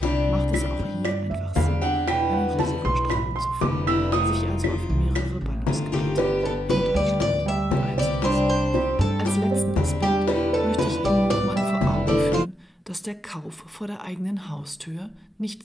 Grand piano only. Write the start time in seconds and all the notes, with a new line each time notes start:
1.05 D5
1.30 E5
1.56 F5
1.82 F#5
2.08 G5
2.33 F#5
2.59 A5
2.85 C6
3.10 B5
3.36 C6
3.61 D6
3.87 E6
4.12 D#6
6.17 B3 B4 D5
6.43 B3 B4 D5
6.94 G3 G4 G5
7.20 B3 B4 D5
7.46 G3 G4 G5
7.97 C4 C5 D5
8.23 G3 G4 G5
8.74 C4 C5 D5
9.25 G3 G4 G5
9.51 C4 C5 D5
10.02 G3 G4 G5
10.27 B3 B4 D5
10.53 B3 B4 D5
11.04 G3 G4 G5
11.30 B3 B4 D5
11.55 G3 G4 G5
12.07 A3 A4 C5
12.32 F3 F4 F5